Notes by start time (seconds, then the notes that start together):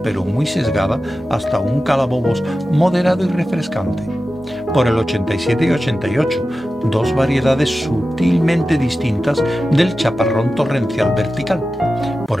Already playing: G#1 B4
0.05 B3
0.25 G#3
0.44 D#4
0.64 D#2 C#5
0.85 B3
1.05 G#3
1.25 D#4
1.43 D#5
1.65 B3
1.86 G#3
2.06 D#4
2.24 G1 A#4
2.47 C#4
2.66 A#3
2.86 D#4
3.06 G2
3.26 C#4
3.46 A#3
3.67 D#4
3.87 G#1
4.07 B3
4.28 G#3
4.49 D#4
4.67 E2 G#4
4.88 B3
5.08 G#3
5.27 E4
5.46 B2 A#4
5.67 B3
5.86 G#3
6.05 E4
6.23 B4
6.43 B3
6.63 G#3
6.83 E4
7.02 D#2 F#4
7.22 B3
7.42 A3
7.62 F#4
7.82 D#3
8.02 B3
8.20 A3
8.41 F#4
8.60 E2
8.79 B3
8.98 G#3
9.19 E4
9.37 A#1 A#4
9.59 C#4
9.79 G#3
10.00 E4
10.19 A#2 C#5
10.42 C#4
10.61 G#3
10.82 E4
11.01 B1 D#5
11.22 D#4
11.42 G#3
11.61 G#4
11.80 A#1 F5
12.00 C#4
12.20 G3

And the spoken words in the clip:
pero muy sesgada hasta un calabobos moderado y refrescante. Por el 87 y 88, dos variedades sutilmente distintas del chaparrón torrencial vertical. Por